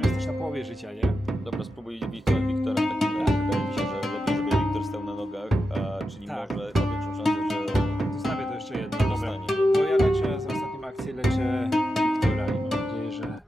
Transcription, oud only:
0.04 C4
2.27 C4
2.77 D#4
3.01 D#4
3.27 D4
3.52 C4
3.78 D4
4.03 C4
4.27 D4
4.51 D#4
6.76 D4
7.26 D#4
7.50 D#4
7.68 C4
7.75 D4
8.25 C4
8.92 D4
9.00 D#4
9.49 G4
9.74 G4
9.99 F#4
10.50 D#4
11.24 C4
11.72 D#4
11.96 D#4
12.22 C4
12.71 D4

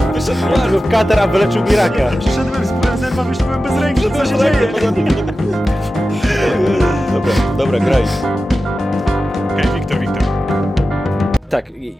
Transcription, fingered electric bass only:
0.15 F1
0.30 F2
0.57 C2
0.87 F2
1.14 A#1
1.43 A#2
1.70 A#2
1.98 G1
2.27 F1
2.57 F2
2.71 F2
2.84 F1
3.13 F2
3.40 F1
3.69 F2
3.97 F1
4.25 G#2
4.82 G#2
4.97 G#2
5.11 G#1
5.40 G#2
5.68 G#1
5.97 G#2
6.24 G#1
6.54 G#2
6.81 G1
7.09 G2
7.23 G2
7.38 G1
7.66 G2
7.94 G1
8.22 G2
8.51 G1
8.80 G2
9.08 G1
9.37 G2
9.51 G2
9.64 G1
9.93 G2
10.21 G1
10.50 G2
10.78 G1
11.06 G2

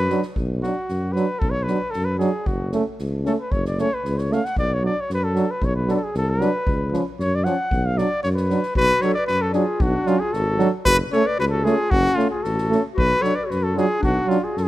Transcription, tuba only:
Already playing: F#2
0.38 B1
0.89 F#2
1.42 B1
1.95 F#2
2.48 F#1
3.00 C#2
3.54 F#1
4.05 C#2
4.58 B1
5.10 F#2
5.62 B1
6.15 C2
6.67 C#2
7.19 F#2
7.71 B1
8.24 F#2
8.76 B1
9.29 F#2
9.81 B1
10.34 G#1
10.86 F#1
11.40 C#2
11.92 F#1
12.45 A1
12.98 B1
13.51 F#2
14.04 B1
14.56 F#2

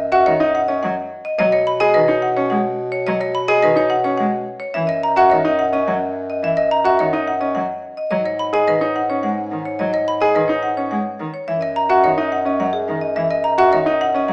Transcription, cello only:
0.27 D#3
0.83 F#3
1.39 F#3
1.95 D#3
2.51 G#3
3.07 F#3
3.63 D#3
4.19 G#3
4.75 E3
5.32 D#3
5.87 F#3
6.43 E3
6.99 D#3
7.55 F#3
8.11 F#3
8.67 D#3
9.23 G#3
9.51 D#3
9.79 F#3
10.36 D#3
10.91 G#3
11.20 D#3
11.48 E3
12.04 D#3
12.60 F#3
12.88 D#3
13.16 E3
13.72 D#3
14.28 F#3

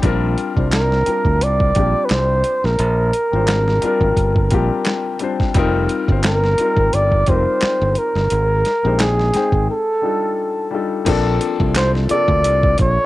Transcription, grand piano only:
0.02 G3 C4 D4 F4 A#4
0.56 G3 C4 D4 F4 C5
1.06 G3 C4 D4 F4 A#4
1.75 G3 C4 D4 F4 G4
3.32 G3 C4 D4 F4 C5
3.81 G3 C4 D4 F4
3.86 A#4
4.50 G3 C4 D4 F4 G4
5.20 G3 C4 D4 F4 C5
5.54 G3 C4 D#4 F4
5.58 A#4
6.08 G3 C4 D#4 F4
6.12 C5
6.58 G3 C4 D#4 F4
6.62 A#4
7.27 G3 C4 D#4 F4 A#4
8.83 G#3 C4 D#4 G4 C5
9.34 G#3 C4 D#4 C5 G5
10.02 G3 D4 D#4 F4
10.06 A4
10.71 G3 D4 D#4 F4
10.75 A4
11.05 F3 A#3 C4 D4 A4
12.09 C3 F3 A#3 D4
12.13 A4

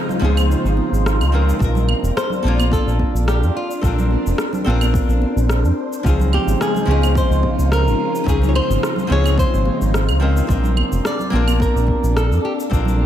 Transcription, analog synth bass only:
0.22 C#2
0.64 G#1
0.92 G#1
1.20 C#2
1.60 A#1
2.03 F1
2.44 A#1
2.87 A#1
3.14 A#1
3.42 F2
3.83 A#1
4.26 F1
4.66 A#1
5.08 A#1
5.36 A#1
5.63 F2
6.05 C#2
6.47 G#1
6.87 C#2
7.30 C#2
7.58 C#2
7.87 G#1
8.26 C#2
8.70 G#1
9.10 C#2
9.53 G#1
9.81 G#1
10.09 C#2
10.49 A#1
10.92 F1
11.33 A#1
11.75 A#1
12.03 A#1
12.31 F2
12.71 A#1

